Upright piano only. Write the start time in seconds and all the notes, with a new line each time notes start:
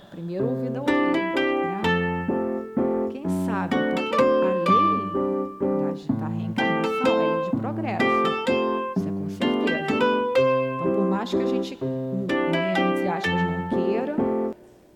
0.39 C3
0.86 C4 D4 E4 G4
1.33 C4 D4 E4 G4
1.83 F2
2.28 A3 C4 F4 G4
2.77 A3 C4 F4 G4
3.25 F#2
3.71 A3 C4 D4 F#4
4.19 A3 C4 D4 F#4
4.68 G2
5.14 G3 C4 D4 G4
5.60 G3 C4 D4 G4
6.09 A2
6.57 A3 C4 E4 A4
7.04 A3 C4 E4 A4
7.53 A2
7.99 A3 C4 F4 G4
8.48 A3 C4 F4 G4
8.96 G2
9.42 A3 B3 D4 G4
9.89 A3 B3 D4 G4
10.37 C3
10.84 G3 C4 E4 G4
11.32 G3 C4 E4 G4
11.81 C3
12.28 C4 D4 E4 G4
12.75 C4 D4 E4 G4
13.25 F2
13.71 A3 C4 F4 G4
14.18 A3 C4 F4 G4